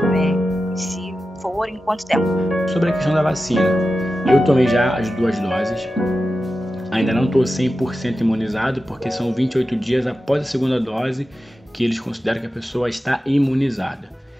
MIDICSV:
0, 0, Header, 1, 2, 480
1, 0, Start_track
1, 0, Key_signature, 6, "major"
1, 0, Tempo, 705882
1, 29, Time_signature, 3, 2, 24, 8
1, 2427, Tempo, 721154
1, 2907, Tempo, 786370
1, 3387, Tempo, 920245
1, 3867, Tempo, 998336
1, 7200, End_track
2, 0, Start_track
2, 0, Title_t, "Grand piano"
2, 0, Program_c, 0, 0
2, 0, Control_c, 0, 64, 127
2, 13, Note_on_c, 0, 42, 46
2, 18, Note_on_c, 0, 54, 31
2, 19, Note_on_c, 0, 70, 60
2, 23, Note_on_c, 0, 58, 31
2, 26, Note_on_c, 0, 66, 33
2, 41, Control_c, 0, 64, 0
2, 145, Control_c, 0, 64, 127
2, 1225, Note_off_c, 0, 70, 0
2, 1439, Note_off_c, 0, 42, 0
2, 1444, Note_off_c, 0, 54, 0
2, 1446, Note_off_c, 0, 58, 0
2, 1448, Note_off_c, 0, 66, 0
2, 1449, Note_on_c, 0, 42, 43
2, 1459, Note_on_c, 0, 52, 36
2, 1465, Note_on_c, 0, 58, 33
2, 1468, Note_on_c, 0, 70, 56
2, 1472, Note_on_c, 0, 66, 36
2, 1488, Control_c, 0, 64, 0
2, 1595, Control_c, 0, 64, 127
2, 1704, Note_on_c, 0, 73, 60
2, 1713, Note_off_c, 0, 70, 0
2, 1947, Note_on_c, 0, 75, 61
2, 1949, Note_off_c, 0, 73, 0
2, 2387, Note_off_c, 0, 42, 0
2, 2392, Note_off_c, 0, 52, 0
2, 2395, Note_off_c, 0, 58, 0
2, 2398, Note_off_c, 0, 66, 0
2, 2405, Note_on_c, 0, 42, 51
2, 2411, Note_on_c, 0, 52, 37
2, 2422, Note_on_c, 0, 58, 37
2, 2422, Note_on_c, 0, 73, 75
2, 2423, Note_off_c, 0, 75, 0
2, 2429, Note_on_c, 0, 66, 40
2, 2873, Note_off_c, 0, 42, 0
2, 2883, Note_on_c, 0, 42, 48
2, 2884, Note_off_c, 0, 52, 0
2, 2889, Note_on_c, 0, 54, 35
2, 2890, Note_off_c, 0, 58, 0
2, 2894, Note_off_c, 0, 66, 0
2, 2898, Note_on_c, 0, 59, 35
2, 2899, Note_on_c, 0, 78, 75
2, 2904, Note_off_c, 0, 73, 0
2, 2904, Note_on_c, 0, 66, 36
2, 2918, Control_c, 0, 64, 0
2, 3024, Control_c, 0, 64, 127
2, 3129, Note_on_c, 0, 74, 66
2, 3135, Note_off_c, 0, 78, 0
2, 3610, Note_on_c, 0, 73, 60
2, 3615, Note_off_c, 0, 74, 0
2, 3837, Note_off_c, 0, 42, 0
2, 3839, Note_off_c, 0, 54, 0
2, 3843, Note_off_c, 0, 59, 0
2, 3845, Note_off_c, 0, 66, 0
2, 3849, Note_on_c, 0, 42, 38
2, 3855, Note_on_c, 0, 54, 28
2, 3862, Note_on_c, 0, 59, 32
2, 3863, Note_off_c, 0, 73, 0
2, 3863, Note_on_c, 0, 71, 50
2, 3868, Note_on_c, 0, 66, 32
2, 4333, Note_off_c, 0, 42, 0
2, 4336, Note_off_c, 0, 54, 0
2, 4340, Note_off_c, 0, 59, 0
2, 4342, Note_off_c, 0, 66, 0
2, 4349, Note_on_c, 0, 70, 34
2, 4355, Note_off_c, 0, 71, 0
2, 4357, Note_on_c, 0, 42, 32
2, 4357, Note_on_c, 0, 49, 29
2, 4369, Control_c, 0, 64, 0
2, 4495, Control_c, 0, 64, 127
2, 5305, Note_off_c, 0, 70, 0
2, 5313, Note_on_c, 0, 70, 28
2, 5323, Note_on_c, 0, 73, 29
2, 5333, Note_on_c, 0, 78, 28
2, 6484, Note_off_c, 0, 42, 0
2, 6484, Note_off_c, 0, 49, 0
2, 7200, Note_off_c, 0, 70, 0
2, 7200, Note_off_c, 0, 73, 0
2, 7200, Note_off_c, 0, 78, 0
2, 7200, End_track
0, 0, End_of_file